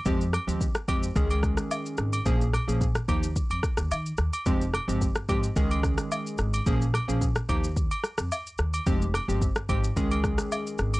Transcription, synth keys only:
X:1
M:4/4
L:1/16
Q:1/4=109
K:Fm
V:1 name="Synth keys"
[F,A,CG] z2 [F,A,CG] z2 [F,A,CG] z [E,A,DA]6- [E,A,DA] z | [F,B,DA] z2 [F,B,DA] z2 [F,B,EG] z8 z | [F,A,CG] z2 [F,A,CG] z2 [F,A,CG] z [E,A,DA]6- [E,A,DA] z | [F,B,DA] z2 [F,B,DA] z2 [F,B,EG] z8 z |
[F,A,CG] z2 [F,A,CG] z2 [F,A,CG] z [E,A,DA]6- [E,A,DA] z |]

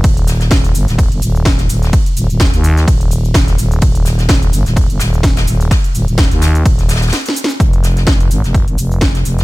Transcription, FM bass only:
X:1
M:4/4
L:1/16
Q:"Swing 16ths" 1/4=127
K:Ebmix
V:1 name="FM bass" clef=bass
E,,,4 E,,,2 G,,, E,,,2 G,,, E,,,4 E,,,2 | z2 E,,, E,,,2 E,,3 E,,,4 E,,,2 E,,,2 | E,,,4 E,,,2 G,,, E,,,2 G,,, E,,,4 E,,,2 | z2 E,,, E,,,2 E,,3 E,,,4 z4 |
F,,,4 F,,,2 A,,, F,,,2 A,,, F,,,4 F,,,2 |]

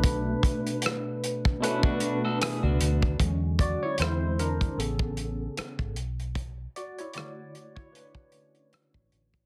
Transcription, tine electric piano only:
X:1
M:4/4
L:1/16
Q:"Swing 16ths" 1/4=76
K:Bdor
V:1 name="Tine electric piano"
[B,,A,DB]4- [B,,A,DB] z3 [B,,A,DB]6- [B,,A,DB] z | z2 [Fd] [Ec] [E^B]2 [D^A]2 [C=A]6 z2 | z2 [Fd] [Ec] [Fd]3 [Ec] [DB]6 z2 |]
V:2 name="Tine electric piano" clef=bass
z16 | [D,F,G,C]4 [D,G,^B,]4 [C,=B,G]6 z2 | z4 [D,A,c]6 [D,A,C]2 z4 |]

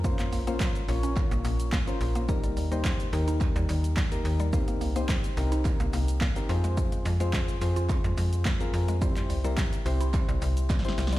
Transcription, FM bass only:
X:1
M:4/4
L:1/16
Q:1/4=107
K:Fm
V:1 name="FM bass" clef=bass
F,,2 B,,,4 B,,,3 B,,, B,,,4 B,,,2- | B,,,2 E,,4 E,,3 E,, E,,4 E,,2- | E,,2 C,,4 C,,3 C,, C,,4 F,,2- | F,,2 F,,4 F,,3 F,, F,,4 F,,2- |
F,,2 C,,4 C,,3 C,, C,,4 C,,2 |]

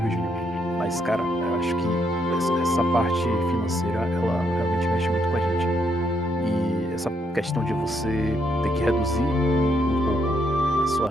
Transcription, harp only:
X:1
M:4/4
L:1/16
Q:1/4=65
K:Flyd
V:1 name="Harp"
[F,CAc] C F A c a A F F, C F A c2 A F | F, C F A c2 A F F, C F A c2 A F | D, A, C2 A c2 C D, A, C2 A c2 C |]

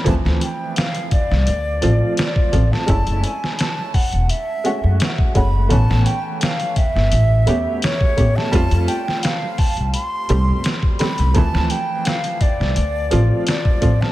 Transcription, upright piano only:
X:1
M:4/4
L:1/8
Q:1/4=85
K:Ddor
V:1 name="Upright piano"
[E,F,A,C]4- [E,F,A,C] [F,A,CF]2 [F,A,CF] | [^G,A,^CE]4- [G,A,CE] [G,A,C^F]2 [G,A,CF] | [E,A,B,^C]4- [E,A,B,C] [A,B,CG]2 [A,B,CG] | [G,A,CF]4- [G,A,CF] [G,A,CG]2 [G,A,CG] |
[E,F,A,C]4- [E,F,A,C] [F,A,CF]2 [F,A,CF] |]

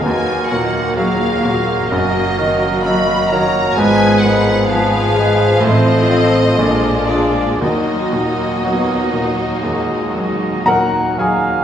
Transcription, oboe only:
X:1
M:4/4
L:1/8
Q:1/4=63
K:Ebm
V:1 name="Oboe"
B B B B B B B B | c c c c =c c =d d | e e e e e e g f |]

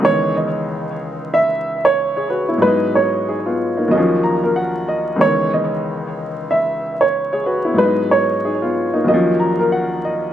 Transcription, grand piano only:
X:1
M:4/4
L:1/16
Q:"Swing 16ths" 1/4=93
K:C#dor
V:1 name="Grand piano"
z12 z [Gc] [FB] [B,E]- | [B,E] z3 [DG] [B,^E]2 [A,D]2 z a2 f2 d2 | z12 z [Gc] [FB] [B,E]- | [B,E] z3 [DG] [B,^E]2 [A,D]2 z a2 f2 d2 |]
V:2 name="Grand piano" clef=bass
[C,,D,E,G,B,]16 | [G,,F,G,B,D]8 [D,,^E,F,A,C]8 | [C,,D,E,G,B,]16 | [G,,F,G,B,D]8 [D,,^E,F,A,C]8 |]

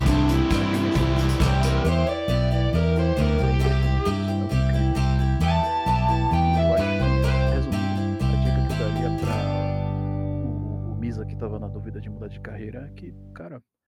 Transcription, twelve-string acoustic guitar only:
X:1
M:4/4
L:1/8
Q:1/4=132
K:G
V:1 name="Twelve-string acoustic guitar"
[C,G,CEG] [CEG] [C,G,CEG] [CEG] [G,CEG] [CEG] [C,G,CEG] [CEG] | [E,G,B,EG] [B,EG] [E,G,B,EG] [B,EG] [G,B,EG] [B,EG] [E,G,B,EG] [CEG] | [C,G,CEG] [CEG] [C,G,CEG] [CEG] [G,CEG] [CEG] [C,G,CEG] [CEG] | [E,G,B,EG] [B,EG] [E,G,B,EG] [B,EG] [G,B,EG] [B,EG] [E,G,B,EG] [CEG] |
[C,G,CEG] [CEG] [C,G,CEG] [CEG] [G,CEG] [CEG] [C,G,CEG] [CEG] | [G,,D,G,B,DG]8- | [G,,D,G,B,DG]8 |]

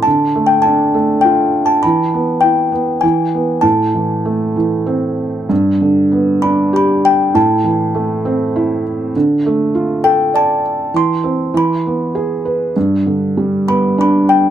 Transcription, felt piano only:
X:1
M:3/4
L:1/8
Q:1/4=100
K:Am
V:1 name="Felt piano"
D, A, D A, F2 | E, B, E B, E, B, | A,, E, A, E, C2 | G,, D, B, D G2 |
A,, E, A, C E2 | D, A, F A d2 | E, C E, B, ^G B | G,, D, G, B, D2 |]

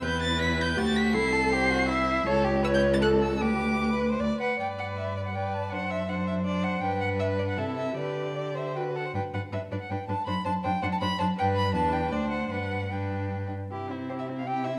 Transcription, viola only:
X:1
M:3/4
L:1/8
Q:1/4=160
K:G
V:1 name="Viola"
B4 G2 | A2 c2 e2 | ^c2 c2 A2 | B4- B z |
B4 B2 | D2 D2 D2 | D4 E2 | G4 F z |
D D D D D D | D D D D D D | D2 D2 D2 | D2 D3 z |
[K:C] E C E C E C |]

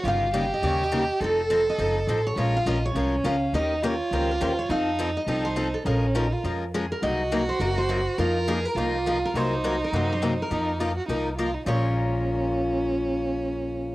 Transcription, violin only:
X:1
M:4/4
L:1/8
Q:"Swing" 1/4=206
K:Bbm
V:1 name="Violin"
F2 =G6 | =A6- A z | F4 D4 | E2 F6 |
E4 E4 | D2 E F z4 | G8 | B4 F4 |
E8 | E2 F G E2 F E | D8- | D8 |]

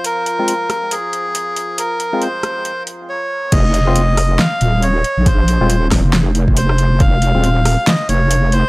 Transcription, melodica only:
X:1
M:4/4
L:1/8
Q:"Swing 16ths" 1/4=138
K:Fm
V:1 name="Melodica"
B4 A4 | B2 c3 z d2 | e4 f2 d2 | c3 z3 c2 |
f4 e d2 c |]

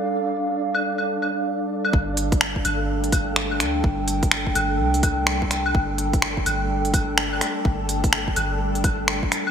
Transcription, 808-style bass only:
X:1
M:4/4
L:1/8
Q:"Swing 16ths" 1/4=126
K:Cdor
V:1 name="808-style bass" clef=bass
z8 | G,,,3 G,,,4 D,, | G,,,3 G,,, C,,4 | G,,,3 G,,,4 z |
G,,,3 G,,,4 z |]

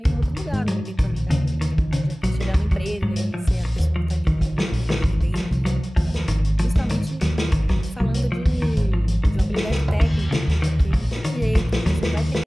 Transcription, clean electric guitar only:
X:1
M:4/4
L:1/16
Q:"Swing 16ths" 1/4=97
K:Ebdor
V:1 name="Clean electric guitar" clef=bass
D,2 E,2 G,2 E,2 D,2 E,2 D,2 G,2 | z G,2 G,2 F,2 z2 F,2 E,2 G,2 E, | E,2 F,2 G,2 F,2 E,2 F,2 E,2 G,2 | E, G,2 G,2 F,2 E,2 F,2 E,2 G,2 z |
E,2 D,2 E,2 z2 E,2 F,2 G,2 E,2 |]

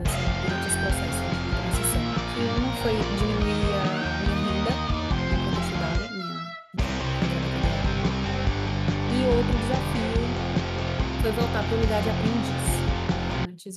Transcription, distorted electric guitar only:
X:1
M:4/4
L:1/8
Q:1/4=142
K:Flyd
V:1 name="Distorted electric guitar" clef=bass
[F,,C,F,] [F,,C,F,] [F,,C,F,] [F,,C,F,] [F,,C,F,] [F,,C,F,] [F,,C,F,] [F,,C,F,] | [_B,,F,_B,] [B,,F,B,] [B,,F,B,] [B,,F,B,] [B,,F,B,] [B,,F,B,] [B,,F,B,] [B,,F,B,] | [_E,_B,_E] [E,B,E] [E,B,E] [E,B,E] [E,B,E] [E,B,E] [E,B,E] [E,B,E] | [F,,C,F,] [F,,C,F,] [F,,C,F,] [F,,C,F,] z4 |
[C,G,C] [G,C] [C,G,C] [G,C] [C,G,C] [G,C]2 [G,C] | [G,,D,G,] [D,G,] [G,,D,G,] [D,G,] [G,,D,G,] [D,G,]2 [F,,C,F,] | [F,,C,F,] [C,F,] [F,,C,F,] [C,F,] [F,,C,F,] [C,F,]2 [C,F,] | [F,,C,F,] [C,F,] [F,,C,F,] [C,F,] [F,,C,F,] [C,F,]2 [C,F,] |]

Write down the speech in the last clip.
assim, durante esse processo de transição. Que uma foi diminuir a minha renda enquanto eu estudava, minha, enfim, a grana que eu ganhava. E outro desafio foi voltar para o lugar de aprendiz. Né? Antes